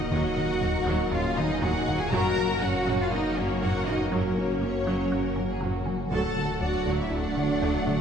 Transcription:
Already playing: D#1 F#3 A#3 D#4 F#4 A#4 D#5 F#5, impact
0.11 D#2 D#3 F#3 D#4 F#4 D#5 F#5
0.37 D#3
0.61 D#2 F#3 A#4
0.85 D#2 D#3 F#3
1.10 D#2 F#3 C#4 D#4 F4 G#4 F5
1.35 D#2 D#3 F#3 A#3 B3 D#4 D#5
1.61 D#2 D#3 F#3 D#4 F#4 F#5
1.86 D#2 D#3 F#3 A#3
1.99 F4 G#4 G#5
2.11 F#1 F#2 F#3 A#3 F#4 A#4 F#5 A#5
2.37 F#3
2.61 F#2 F#3 A#3 C#4 F#4 F#5
2.86 F#2 F#3
3.00 C#4 F4 F5
3.12 F#2 F#3 B3 D#4 F#4 D#5
3.37 F#2 F#3 A#3 C#4 C#5
3.62 F#2 F#3 C#4 F#4 C#5 F#5
3.87 F#2 F#3 B3 C#4 D#4 D#5
4.12 F#2 F#3 A#3 C#4 A#4 C#5
4.38 F#3
4.62 F#2 F#3 A#3 C#5
4.87 F#2 F#3
5.12 F#2 F#3 F#4 A#4
5.36 F#2 F#3 C#4
5.51 G#4
5.61 F#2 F#3 F#4
5.86 F#2 F#3 C#4
6.11 D1 D2 D3 F#3 A3 F#4 A4 F#5 A5
6.36 D3
6.60 D2 F#3 D4 F#4 D5 F#5
6.86 D2 D3 F#3
6.99 C#4 E4 E5
7.10 D2 F#3 A3 D4 D5 F#5
7.36 D2 D3 F#3 A3
7.61 D2 D3 F#3
7.86 D2 D3 F#3 A3

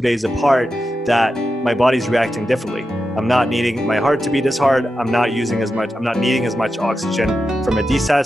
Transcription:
0.26 E3 B3 D4 G4
0.71 B3 D4 G4
1.13 B2
1.35 B3 D4 G4
2.00 B2 E3 A3 D4
2.23 E3 A3 D4
2.67 E3 A3 D4
2.89 F#2
3.33 E3 A3 D4
3.76 E3 B3 D4 G4
3.97 A4
4.19 B3 D4 G4
4.63 B2
5.07 B3 D4 G4
5.49 A2 G3 C#4 E4
6.14 G3 C#4 E4 B4
6.36 E3
6.80 G3 C#4 E4
7.02 F#3 C#4 E4
7.24 D2 D3
7.28 E4
7.49 F#4
7.69 D2 A4 B4
7.89 A1 F#3 C#4 E4
7.94 A4

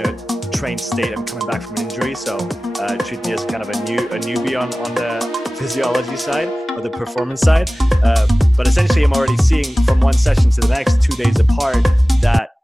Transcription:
Already playing: F4 A#4 D#5 G#5, riser
0.04 A#3, kick, cross-stick, closed hi-hat, cabasa
0.18 cabasa
0.29 A#3, closed hi-hat, cowbell, cabasa
0.42 closed hi-hat, mid tom, cabasa
0.54 kick, closed hi-hat, cabasa
0.66 F3, cabasa
0.78 closed hi-hat, cabasa
0.92 A#3, closed hi-hat, mid tom, cowbell, cabasa
1.03 kick, cross-stick, closed hi-hat, cabasa
1.16 A#3, cabasa, low woodblock
1.27 closed hi-hat, cabasa
1.41 closed hi-hat, cabasa, low woodblock
1.52 F3, kick, closed hi-hat, cowbell, cabasa
1.66 cabasa
1.77 A#3, closed hi-hat, cabasa
1.90 closed hi-hat, cabasa
2.01 A#3, kick, cross-stick, closed hi-hat, cabasa
2.15 cowbell, cabasa
2.26 closed hi-hat, cabasa
2.39 F3, closed hi-hat, mid tom, cabasa
2.51 kick, closed hi-hat, cabasa
2.64 A#3, cabasa
2.75 closed hi-hat, cowbell, cabasa
2.88 A#3, closed hi-hat, cabasa
3.00 kick, cross-stick, closed hi-hat, cabasa
3.13 cabasa
3.24 F3, closed hi-hat, cabasa
3.38 closed hi-hat, mid tom, cowbell, cabasa
3.49 A#3, kick, closed hi-hat, cabasa
3.63 cabasa
3.73 A#3, closed hi-hat, cabasa
3.86 closed hi-hat, cabasa
3.98 kick, cross-stick, closed hi-hat, cowbell, cabasa
4.11 F3, cabasa
4.22 closed hi-hat, cabasa
4.36 A#3, closed hi-hat, mid tom, cabasa
4.47 kick, closed hi-hat, cabasa
4.61 A#3, cowbell, cabasa
4.72 closed hi-hat, cabasa
4.85 closed hi-hat, mid tom, cabasa
4.96 F3, kick, cross-stick, closed hi-hat, cabasa
5.10 cabasa, low woodblock
5.21 A#3, closed hi-hat, cowbell, cabasa
5.34 closed hi-hat, cabasa, low woodblock
5.45 A#3, kick, closed hi-hat, cabasa
5.59 cabasa
5.70 closed hi-hat, cabasa
5.83 F3, closed hi-hat, cowbell, cabasa
5.95 kick, cross-stick, closed hi-hat, cabasa
6.08 A#3, cabasa
6.19 closed hi-hat, cabasa
6.33 A#3, closed hi-hat, mid tom, cabasa
6.69 C4
6.93 C4
7.07 A#3
7.18 F4
7.42 A#3, kick, closed hi-hat, cabasa
7.56 A#1, cowbell, cabasa
7.67 closed hi-hat, ride, cabasa
7.80 A#1 C4, closed hi-hat, cabasa, low woodblock
7.91 kick, cross-stick, closed hi-hat, cabasa
8.05 C#2 A#3, cabasa
8.16 A#1, closed hi-hat, ride, cowbell, cabasa
8.29 F1 A#3, closed hi-hat, mid tom, cabasa
8.41 kick, closed hi-hat, cabasa
8.54 cabasa
8.65 A#1 C4, closed hi-hat, ride, cabasa
8.79 closed hi-hat, mid tom, cowbell, cabasa
8.90 A#3, kick, cross-stick, closed hi-hat, cabasa
9.03 C#2, cabasa, low woodblock
9.14 A#3, closed hi-hat, ride, cabasa
9.28 A#2, closed hi-hat, cabasa, low woodblock
9.38 kick, closed hi-hat, cowbell, cabasa
9.52 A#1 C4, cabasa
9.64 closed hi-hat, ride, cabasa
9.77 A#1 A#3, closed hi-hat, cabasa
9.88 kick, cross-stick, closed hi-hat, cabasa
10.01 C#2 A#3, cowbell, cabasa
10.12 A#1, closed hi-hat, ride, cabasa
10.26 F1, closed hi-hat, mid tom, cabasa
10.37 C4, kick, closed hi-hat, cabasa
10.51 cabasa
10.62 A#1 A#3, closed hi-hat, ride, cowbell, cabasa
10.75 closed hi-hat, cabasa
10.86 A#3, kick, cross-stick, closed hi-hat, cabasa
11.00 C#2, cabasa
11.11 closed hi-hat, ride, cabasa, low woodblock
11.24 A#2 C4, closed hi-hat, mid tom, cowbell, cabasa
11.36 kick, closed hi-hat, cabasa
11.49 A#1 A#3, cabasa
11.60 closed hi-hat, ride, cabasa
11.74 A#1 A#3, closed hi-hat, cabasa, low woodblock
11.85 kick, cross-stick, closed hi-hat, cowbell, cabasa
11.98 C#2, cabasa
12.10 A#1 C4, closed hi-hat, ride, cabasa
12.23 F1, closed hi-hat, mid tom, cabasa
12.34 A#3, kick, closed hi-hat, cabasa

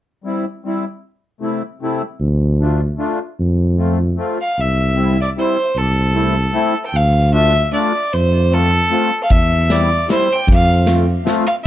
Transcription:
0.24 G3 C4 E4
0.65 G3 C4 E4
1.40 C3 A3 C4 E4
1.81 C3 A3 C4 E4
2.20 D2
2.60 A3 D4 F4
2.98 A3 D4 F4
3.40 F2
3.78 A3 C4 F4
4.17 A3 C4 F4
4.41 F5
4.58 C2 E5
4.95 G3 C4 E4
5.21 D5
5.36 G3 C4 E4 C5
5.75 C2 A4
6.14 A3 C4 E4
6.53 A3 C4 E4
6.86 G5
6.93 D2 F5
7.32 A3 D4 F4 E5
7.72 A3 D4 F4 D5
8.13 F2 C5
8.51 A3 C4 F4 A4
8.90 A3 C4 F4
9.23 F5
9.30 E2 E5, kick, ride
9.69 G3 C4 E4 D5, snare, ride
10.07 G3 C4 E4 C5, snare, ride
10.33 G5
10.48 F2, kick, ride
10.54 F5
10.85 A3 C4 F4, snare, ride
11.25 A3 C4 F4, snare, ride
11.47 F5

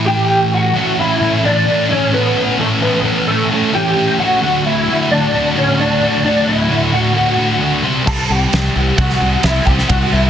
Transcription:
Already playing: A2 E3 A3 E4
0.05 G4 G5
0.52 F#4 F#5
0.74 A2 E3 A3 C#4 E4 A4
0.98 A3 C#4 E4 A4 E5
1.20 A2 E3 A3 C#4 E4 A4
1.44 A3 C#4 D4 E4 A4 D5
1.66 A3 C#4 E4 A4
1.90 A2 E3 A3 C#4 E4 A4 C#5
2.12 A3 B3 C#4 E4 A4 B4
2.36 A3 C#4 E4 A4
2.58 A2 E3 A3 C#4 E4 A4
2.80 B3 C#4 E4 A4 B4
2.84 A3
3.03 A2 E3 A3 C#4 E4 A4
3.27 A3 C#4 E4 A4
3.50 A3 C#4 E4 A4
3.72 A2 E3 A3 C#4 E4 G4 A4 G5
3.95 A3 C#4 E4 A4
4.18 A3 C#4 E4 F#4 A4 F#5
4.41 D2 A2 D3 A3 F#4
4.63 D3 A3 E4 F#4 E5
4.87 D2 A2 D3 A3 F#4
5.09 D3 A3 D4 F#4 D5
5.34 A2 D3 A3 F#4
5.55 D2 A2 D3 A3 C#4 F#4 C#5
5.78 A2 D3 A3 D4 F#4 D5
6.01 D3 A3 F#4
6.23 D2 A2 D3 A3 D4 F#4 D5
6.45 D3 A3 E4 F#4 E5
6.68 D2 A2 D3 A3 F#4
6.91 D3 A3 F#4 F#5
7.14 A2 D3 A3 F#4
7.36 D2 A2 D3 A3 F#4
7.59 A2 D3 A3 F#4
7.83 C3 G3 C4 E4 G4 C5
8.05 C2 C3 G3 C4 E4 G4 A4 A5, kick, crash
8.29 C2 C4 E4 G4 C5 G5
8.52 C2 C3 G3 C4 E4 G4 C5, snare, ride bell
8.74 C2 E4 G4 C5
8.78 C4 F#5
8.97 C2 C4 E4 F#4 G4 C5 F#5, kick, ride bell
9.10 snare
9.20 C2 C3 G3 C4 E4 G4 C5
9.43 C2 C4 E4 G4 C5 E5, snare, ride bell
9.65 C2 C4 E4 G4 C5 G5, kick
9.78 snare
9.88 C2 C3 G3 C4 E4 F#4 G4 F#5, kick, ride bell
9.93 C5
10.10 C2 C4 E4 G4 C5 E5
10.14 E4

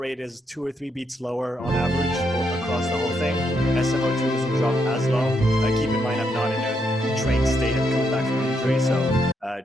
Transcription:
1.59 F2 C4 F4
1.64 F1 F2 A3 F4 A4 A5
1.68 C5
1.92 C4 A4 F5
2.14 F2 A3 F4 C5 G5
2.38 C4 A4 F5
2.60 F2 A3 F4 A4 C5 F5
2.85 C4 A4 F5
3.07 F2 A3 F4 C5
3.31 C4 A4 C5 F5
3.38 C3
3.42 C4
3.47 E4
3.51 E4 G4
3.55 C2 C3 G3 E4 C5
3.79 C4 G4 E5
4.00 C3 G3 E4 G4 C5
4.25 C4 G4 E5
4.48 C3 G3 E4 A4 C5
4.71 C4 G4 E5
4.94 C3 G3 E4 G4 C5
5.17 C4 G4 E5
5.25 A2
5.29 C4
5.34 E4
5.38 A1 A2 A3 E4 A4 C5 C6
5.64 C4 A4 E5
5.86 A2 A3 E4 B4 C5 B5
6.10 C4 A4 E5
6.32 A2 A3 E4 C5 A5
6.57 C4 A4 E5
6.79 A2 A3 E4 A4 C5
7.00 C4 A4 E5
7.08 C3
7.12 C4
7.17 E4
7.22 C2 C3 E4 G4 C5
7.26 G3 E4 G4
7.49 C4 G4 E5
7.72 C3 G3 E4 A4 C5
7.95 C4 G4 E5
8.17 C3 G3 E4 G4 C5
8.40 C4 G4 E5
8.64 C3 G3 E4 C5
8.87 C4 G4 E5
8.92 F3
8.97 C4
9.02 F4
9.06 A4 A5
9.10 F1 F2 A3 F4 C5

